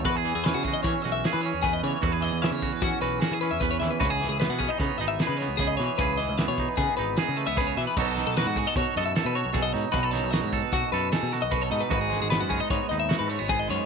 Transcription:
<<
  \new Staff \with { instrumentName = "Clean electric guitar" } { \time 5/4 \key e \major \tempo 4 = 152 b'16 gis'8 gis'16 b'16 fis'16 gis'16 dis''16 cis''8 dis''16 e''8 b'16 cis''8 gis'16 dis''16 cis''8 | b'8 dis''8 e''16 cis''8 b'16 fis'8 b'8 gis'8 b'16 e''16 b'16 cis''16 e''16 b'16 | b'16 gis'8 gis'16 b'16 fis'16 gis'16 dis''16 cis''8 dis''16 e''8 b'16 cis''8 gis'16 dis''16 cis''8 | b'8 dis''8 e''16 cis''8 b'16 gis'8 b'8 gis'8 b'16 e''16 b'16 cis''16 e''16 b'16 |
cis''16 a'8 a'16 b'16 fis'16 gis'16 dis''16 cis''8 dis''16 e''8 b'16 cis''8 gis'16 dis''16 cis''8 | b'8 cis''8 dis''16 cis''8 b'16 fis'8 b'8 gis'8 a'16 dis''16 b'16 cis''16 dis''16 b'16 | b'16 gis'8 gis'16 b'16 fis'16 gis'16 dis''16 cis''8 dis''16 e''8 b'16 cis''8 gis'16 dis''16 cis''8 | }
  \new Staff \with { instrumentName = "Clean electric guitar" } { \time 5/4 \key e \major << { fis'16 gis'8. cis'8 fis'8 cis'8 fis'8 gis'8 cis'8 b'4 | fis'16 gis'8. cis'8 fis'8 cis'8 fis'8 fis'16 gis'16 cis'8 b'4 | fis'16 gis'8. b8 cis'16 dis'16 b8 dis'8 gis'8 b8 gis'4 | gis'4 b8 dis'8 b8 dis'8 gis'8 a16 b16 gis'4 |
<dis' fis' a'>4 fis'8 fis'16 a'16 fis'8 a'8 a'8 fis'8 a'4 | fis'16 a'8. fis'8 a'8 fis'8 a'8 a'8 fis'8 fis'16 a'8. | fis'4 b8 cis'16 dis'16 b8 dis'8 fis'8 a16 b16 gis'4 | } \\ { e,8 e2.~ e8 e,8 e8 | e,8 e2.~ e8 e,8 e8 | cis8 e2.~ e8 cis8 e8 | cis8 e2.~ e8 cis8 e8 |
b,8 dis'2.~ dis'8 b,8 dis'8 | b,8 dis'2.~ dis'8 b,8 dis'8 | gis,8 gis2.~ gis8 gis,8 gis8 | } >> }
  \new Staff \with { instrumentName = "Picked electric bass" } { \clef bass \time 5/4 \key e \major e,8. e,8 cis8 r16 e16 r16 b,,8 r16 e8 e,8. cis16 r16 | e,8. e,8 cis8 r16 e16 r16 b,,8 r16 e8 e,8. dis,16 r16 | cis,8. cis,8 b,8 r16 cis16 r16 gis,,8 r16 cis8 cis,8. b,16 r16 | cis,8. cis,8 b,8 r16 cis16 r16 gis,,8 r16 cis8 cis,8. b,16 r16 |
b,,8. b,,8 gis,8 r16 b,16 r16 fis,8 r16 b,8 b,,8. gis,16 r16 | b,,8. b,,8 gis,8 r16 b,16 r16 fis,8 r16 b,8 b,,8. gis,16 r16 | gis,,8. gis,,8 fis,8 r16 gis,16 r16 dis,8 r16 gis,8 gis,,8. fis,16 r16 | }
  \new DrumStaff \with { instrumentName = "Drums" } \drummode { \time 5/4 <hh bd>8 hh8 <hh sn>8 <hh bd>8 <hh bd>8 <hh sn>8 <hh sn>8 hh8 <hh bd>8 hh8 | <hh bd>8 hh8 <hh sn>8 <hh bd>8 <hh bd>8 hh8 <hh sn>8 hh8 <hh bd>8 <hh sn>8 | <hh bd>8 <hh sn>8 <hh sn>8 <hh bd sn>8 <hh bd>8 hh8 <hh sn>8 <hh sn>8 <hh bd>8 hh8 | <hh bd>8 hh8 <hh sn>8 <hh bd>8 <hh bd>8 hh8 <hh sn>8 hh8 <hh bd>8 hh8 |
<cymc bd>8 <hh sn>8 <hh sn>8 <hh bd>8 <hh bd>8 <hh sn>8 <hh sn>8 hh8 <hh bd sn>8 hh8 | <hh bd>8 <hh sn>8 <hh sn>8 <hh bd>8 <hh bd sn>8 hh8 <hh sn>8 <hh sn>8 <hh bd>8 hh8 | <hh bd>8 <hh sn>8 <hh sn>8 <hh bd>8 <hh bd>8 hh8 <hh sn>8 hh8 <hh bd>8 <hh sn>8 | }
>>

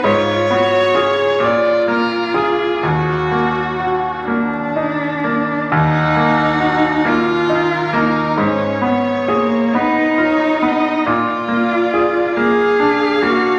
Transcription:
<<
  \new Staff \with { instrumentName = "Violin" } { \time 6/8 \key ees \minor \tempo 4. = 44 des''4. d''8 bes'8 aes'8 | ges'4. r4. | ges''4. bes'4. | des''4. ces''8 des''8 ees''8 |
d''4. f''4. | }
  \new Staff \with { instrumentName = "Cello" } { \time 6/8 \key ees \minor f'8 ges'8 aes'8 f'4. | ges'4. d'4. | ees'4. f'4 ees'8 | des'8 ces'8 bes8 ees'4. |
f'4. aes'4 ges'8 | }
  \new Staff \with { instrumentName = "Grand piano" } { \time 6/8 \key ees \minor aes,8 ces'8 <f' aes'>8 bes,8 bes8 <f' aes'>8 | ees,8 bes8 ges'8 bes8 ees'8 bes8 | ees,8 bes8 ges'8 bes8 ees'8 bes8 | aes,8 ces'8 aes'8 ces'8 f'8 ces'8 |
bes,8 bes8 aes'8 bes8 d'8 bes8 | }
>>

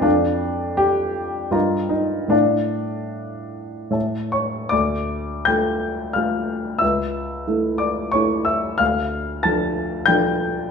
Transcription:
\new Staff \with { instrumentName = "Grand piano" } { \time 3/4 \key d \minor \tempo 4 = 89 << { d'4 g'4 f'8 ees'8 | d'2~ d'8 <cis'' cis'''>8 | <d'' d'''>4 <g'' g'''>4 <f'' f'''>4 | <e'' e'''>4. <d'' d'''>8 <cis'' cis'''>8 <e'' e'''>8 |
<f'' f'''>4 <a'' a'''>4 <g'' g'''>4 | } \\ { <f, d'' f'' a''>2 <g, bes' ees'' bes''>4 | <a, d'' f'' a''>2 <a, cis'' e'' a''>4 | d,4 <a f' a'>4 <a f' a'>4 | cis,4 <a e' a'>4 <a e' a'>4 |
d,4 <f d' a'>4 <f d' a'>4 | } >> }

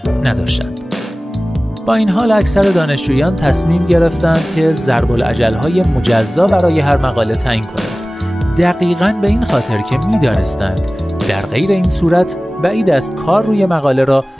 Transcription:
<<
  \new Staff \with { instrumentName = "Grand piano" } { \time 4/4 \key e \dorian \tempo 4 = 70 << { r1 | r1 | r2. <e'' a''>16 <fis'' b''>16 <fis'' cis'''>16 <e'' a''>16~ | <e'' a''>16 r2. r8. | } \\ { <b, b a' cis'' d''>1 | <e b fis' g' d''>2.~ <e b fis' g' d''>8 <fis fis' a' cis'' e''>8~ | <fis fis' a' cis'' e''>2.~ <fis fis' a' cis'' e''>8 r8 | <d d' fis' cis'' e''>1 | } >> }
  \new Staff \with { instrumentName = "Analog synth pad" } { \time 4/4 \key e \dorian << { b1 | fis''2.~ fis''8 e'8~ | e'1~ | e'1 | } \\ { <a d'>1 | <e g>2.~ <e g>8 a8~ | a1 | <d a fis' cis''>1 | } >> }
  \new Staff \with { instrumentName = "Fingered electric bass" } { \clef bass \time 4/4 \key e \dorian b,,8. r8. a,,8 r8. d,16 r8 b,,8 | e,8 r16 d,16 r8. d,8. r16 e,16 r8 fis,8~ | fis,8. r8. fis,8 r8. e,16 r8 a,,8 | d,8 r16 e,16 r8. d,16 r2 | }
  \new DrumStaff \with { instrumentName = "Drums" } \drummode { \time 4/4 \tuplet 3/2 { <hh bd>16 r16 r16 <hh bd>16 hh16 hh16 } <hh sn>8 hh16 bd16 hh8 hh16 bd16 <hh sn>8 hh32 hh32 hh32 hh32 | \tuplet 3/2 { <hh bd>16 r16 r16 <hh bd>16 hh16 hh16 } <hh sn>8 hh16 bd16 hh8 hh16 bd16 <hh sn>8 hh32 hh32 hh32 hh32 | \tuplet 3/2 { <hh bd>16 r16 r16 <hh bd>16 hh16 hh16 } <hh sn>8 hh16 bd16 hh8 hh16 bd16 <hh sn>8 hh32 hh32 hh32 hh32 | <hh bd>8 <hh bd>32 hh32 hh32 hh32 <hh sn>8 hh32 hh32 <hh bd>32 hh32 r4 r4 | }
>>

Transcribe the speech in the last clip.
نداشتند. با این حال اکثر دانشجویان تصمیم گرفتند که ضرب العجل های مجزا برای هر مقاله تعیین کنند. دقیقا به این خاطر که می‌دانستند در غیر این صورت بعید است کار روی مقاله را